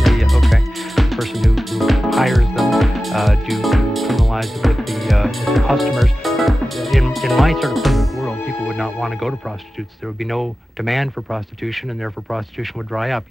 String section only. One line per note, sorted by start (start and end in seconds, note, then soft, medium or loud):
0.00 4.93 E4 medium
0.00 0.52 D#5 medium
0.00 1.37 B5 medium
0.52 4.18 F#3 medium
1.26 4.93 A4 medium
1.96 4.18 G#5 medium
4.19 6.02 B2 loud
4.49 6.02 D4 medium
4.67 6.76 C#5 medium
5.03 6.02 A5 medium
6.02 7.85 C#3 medium
6.16 7.85 D#5 medium
6.28 7.84 E4 medium
6.86 7.85 B5 medium
7.85 9.64 E4 medium
7.93 9.64 A4 medium
8.01 9.64 G#5 medium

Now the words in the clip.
The uh, okay, the person who who hires them. Uh, do do criminalize it with the uh, with the customers? In in my sort of perfect world, people would not want to go to prostitutes. There would be no demand for prostitution, and therefore prostitution would dry up.